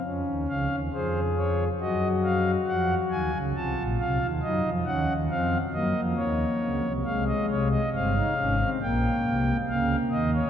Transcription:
<<
  \new Staff \with { instrumentName = "Pipe organ" } { \time 4/4 \key des \major \tempo 4 = 68 << { r8 f''8 c''8 des''8 ees''8 f''8 ges''8 aes''8 | a''8 f''8 ees''8 ges''8 f''8 ees''8 des''4 | f''16 ees''16 des''16 ees''16 f''4 g''4 f''8 ees''16 des''16 | } \\ { des'4 aes'4 ges'2 | f'4 ees'8 des'8 c'8 bes4. | aes4 c'16 ees'16 des'16 c'16 bes4 bes4 | } >> }
  \new Staff \with { instrumentName = "Pipe organ" } { \clef bass \time 4/4 \key des \major <f, f>16 <ees, ees>16 <des, des>16 <ees, ees>16 <f, f>4 <ges, ges>4 <f, f>8 <ees, ees>16 <des, des>16 | <c, c>16 <bes,, bes,>16 <c, c>16 <ees, ees>16 <ges, ges>16 <f, f>16 <ees, ees>16 <ees, ees>16 <f, f>8 <ges, ges>16 <f, f>16 <ees, ees>8 <des, des>16 <c, c>16 | <c, c>8 <c, c>8 <g,, g,>8 <aes,, aes,>8 <bes,, bes,>8 <c, c>8 <des, des>8 <ees, ees>8 | }
>>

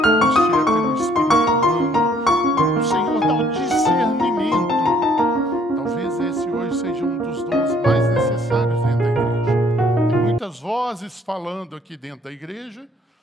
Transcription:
<<
  \new Staff \with { instrumentName = "Grand piano" } { \time 4/4 \key bes \minor \tempo 4 = 92 << { f'''16 des'''16 ees'''16 c'''16 des'''8. c'''16 des'''16 bes''16 c'''8 bes''8 des'''8 | c'''8 bes''8 aes''8. ges''16 a''8 bes''8 c'''16 a''16 bes''16 a''16 | bes''2. r8 ees''8 | des''8 c''8 bes'8. aes'16 bes'8 aes'8 ges'16 ees'16 f'8 | } \\ { a16 c'16 f'16 ees'16 a16 c'16 f'16 ees'16 bes16 bes16 f'16 des'16 bes16 bes16 f'16 des'16 | ees16 bes16 ges'16 ees'16 ees16 bes16 ges'16 ees'16 f16 c'16 f'16 ees'16 f16 c'16 f'16 ees'16 | bes16 des'16 f'16 des'16 bes16 f'16 des'16 f'16 bes16 des'16 f'16 des'16 bes16 f'16 des'16 f'16 | <bes,, bes,>8 bes,8 bes,8 bes,8 <bes,, bes,>8 bes,8 bes,8 bes,8 | } >> }
  \new Staff \with { instrumentName = "Grand piano" } { \time 4/4 \key bes \minor r1 | r1 | r1 | <bes des'>1 | }
>>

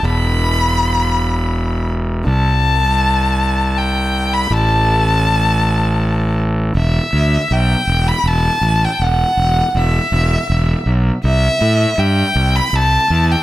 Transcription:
<<
  \new Staff \with { instrumentName = "Violin" } { \time 3/4 \key e \minor \tempo 4 = 80 b''2~ b''8 r8 | a''2 g''8. b''16 | a''2~ a''8 r8 | e''4 g''8. b''16 a''8. g''16 |
fis''4 e''4. r8 | e''4 g''8. b''16 a''8. g''16 | }
  \new Staff \with { instrumentName = "Fingered electric bass" } { \clef bass \time 3/4 \key e \minor e,,2. | c,2. | a,,2. | e,,8 d,8 b,,8 e,,8 e,,8 a,,8 |
e,,8 e,,8 e,,8 e,,8 e,,8 b,,8 | c,8 a,8 g,8 c,8 c,8 e,8 | }
>>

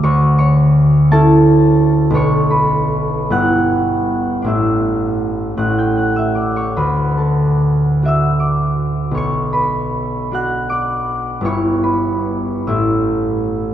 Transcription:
\new Staff \with { instrumentName = "Harp" } { \time 6/8 \key a \mixolydian \tempo 4. = 53 << { <a' cis'' e'' a'' cis'''>8 <cis'' cis'''>4 <a' a''>4. | <cis'' cis'''>8 <b' b''>4 <fis'' fis'''>4. | <e'' e'''>4. <fis'' fis'''>16 <g'' g'''>16 <fis'' fis'''>16 <e'' e'''>16 <d'' d'''>16 <cis'' cis'''>16 | <b' b''>8 <a' a''>4 <e'' e'''>8 <d'' d'''>4 |
<cis'' cis'''>8 <b' b''>4 <fis'' fis'''>8 <d'' d'''>4 | <cis'' cis'''>8 <b' b''>4 <e'' e'''>4. | } \\ { <d, a>4. <cis' e'>4. | <b,, b d'>4. <g,, b e'>4. | <a,, d' e'>4. <a,, cis' e'>4. | d,4. <d' fis'>4. |
b,,4. <d' fis'>4. | <g,, b e'>4. <a,, a e'>4. | } >> }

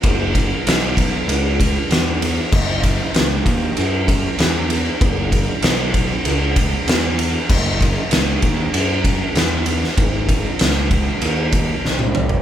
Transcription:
<<
  \new Staff \with { instrumentName = "Picked electric bass" } { \clef bass \time 4/4 \key fis \dorian \tempo 4 = 97 fis,,4 b,,4 cis,4 e,4 | fis,,4 cis,8 dis,8 fis,4 e,4 | fis,,4 b,,4 cis,4 e,4 | fis,,4 cis,8 dis,8 fis,4 e,4 |
gis,,4 cis,4 dis,4 bis,,4 | }
  \new DrumStaff \with { instrumentName = "Drums" } \drummode { \time 4/4 <bd cymr>8 <bd cymr>8 <cymr sn>8 <bd cymr>8 cymr8 <bd cymr>8 <cymr sn>8 cymr8 | <cymc bd>8 <bd cymr>8 <cymr sn>8 <bd cymr>8 cymr8 <bd cymr>8 <cymr sn>8 cymr8 | <bd cymr>8 <bd cymr>8 <cymr sn>8 <bd cymr>8 cymr8 <bd cymr>8 <cymr sn>8 cymr8 | <cymc bd>8 <bd cymr>8 <cymr sn>8 <bd cymr>8 cymr8 <bd cymr>8 <cymr sn>8 cymr16 sn16 |
<bd cymr>8 <bd cymr>8 <cymr sn>8 <bd cymr>8 cymr8 <bd cymr>8 sn16 tommh16 toml16 tomfh16 | }
>>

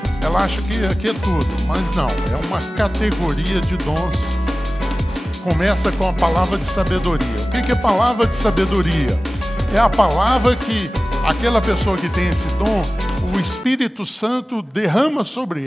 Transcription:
<<
  \new Staff \with { instrumentName = "Grand piano" } { \time 4/4 \key e \dorian \tempo 4 = 176 g'2~ g'8 r4 b'8~ | b'4 b'4 a'4 a'8 fis'8~ | fis'2~ fis'8 r4 cis''8~ | cis''4 cis''4 b'2~ |
b'2. r8 cis''8~ | cis''4 e''4 fis''8 fis''8 e''4 | cis''4. r2 cis''8~ | cis''4 e''4 fis''4 cis''4 |
b'8 b'4 cis''8 a'4 b'8 cis''8~ | cis''4 cis''4 b'4 b'8 a'8 | }
  \new Staff \with { instrumentName = "Hollow-body jazz guitar" } { \time 4/4 \key e \dorian <g b cis' fis''>2 <g b cis' fis'>4. r8 | <fis a cis' e'>2 <fis a cis' a'>2 | <fis a cis' e'>2 <fis a cis' e'>2 | <fis a cis' e'>2 <fis a cis' a'>2 |
<fis a cis' e'>2 <fis a cis' e'>2 | <g b cis' fis'>2 <g b cis' a'>2 | <g b cis' fis'>2 <g b cis' fis'>2 | <g b cis' fis'>2 <g b cis' a'>2 |
<g b cis' fis'>2 <g b cis' fis'>8 <g b cis' fis'>4 <fis a cis' a'>8 | <fis a cis' e'>2 <fis a cis' a'>2 | }
  \new Staff \with { instrumentName = "808-style bass" } { \clef bass \time 4/4 \key e \dorian e,,4 b,,4. a,,16 r8. b,,16 b,,16 | b,,4 fis,,2 r4 | b,,4 fis,,4. a,,8 fis,,8 b,,8 | b,,4 fis,,2 r4 |
b,,4 fis,,4 b,,4 fis,,8. fis,,16 | e,,4 b,,2 r4 | e,,4 b,,4. cis,8 b,,8 e,,8 | e,,4 b,,2 r4 |
e,,4 b,,4. a,,16 r8. b,,16 b,,16 | b,,4 fis,,2 r4 | }
  \new DrumStaff \with { instrumentName = "Drums" } \drummode { \time 4/4 <hh bd>16 hh16 <hh sn>16 sn16 <hh sn>16 <hh sn>16 <hho sn>16 hh16 hh16 sn16 <hh bd>8 <hh sn>16 <bd sn>16 <hh hho>8 | <hh bd>16 sn16 hh8 <hh sn>16 sn16 <hh hho>8 hh16 sn16 <hh bd>16 sn16 <hh sn>16 <bd sn>16 <hh hho>8 | <hh bd>16 hh16 <hh sn>8 <hh sn>16 <hh sn>16 hho16 hh16 hh16 hh16 <hh bd>8 <hh sn>16 <bd sn>16 <hh hho>8 | <hh bd>16 sn16 hh8 <hh sn>16 sn16 <hh hho>8 <hh sn>16 sn16 <hh bd>16 sn16 <hh sn>16 <bd sn>16 <hh hho>8 |
<hh bd>16 hh16 <hh sn>8 <hh sn>16 sn16 <hh hho>8 <hh sn>16 <hh sn>16 <hh bd sn>16 <hh sn>16 <hh sn>16 <hh bd sn>16 <hho sn>16 hh16 | <hh bd>16 sn16 hh8 <hh sn>16 sn16 <hh hho>8 hh16 sn16 <hh bd>16 sn16 <hh sn>16 <bd sn>16 <hh hho>8 | <hh bd>16 hh16 <hh sn>8 <hh sn>16 <hh sn>16 hho16 hh16 hh16 hh16 <hh bd>8 <hh sn>16 <bd sn>16 <hh hho>8 | <hh bd>16 sn16 hh8 <hh sn>16 sn16 <hh hho>8 hh16 sn16 <hh bd>16 sn16 <hh sn>16 <bd sn>16 <hh hho>8 |
<hh bd>16 hh16 <hh sn>16 sn16 <hh sn>16 <hh sn>16 <hho sn>16 hh16 hh16 sn16 <hh bd>8 <hh sn>16 <bd sn>16 <hh hho>8 | <hh bd>16 sn16 hh8 <hh sn>16 sn16 <hh hho>8 hh16 sn16 <hh bd>16 sn16 <hh sn>16 <bd sn>16 <hh hho>8 | }
>>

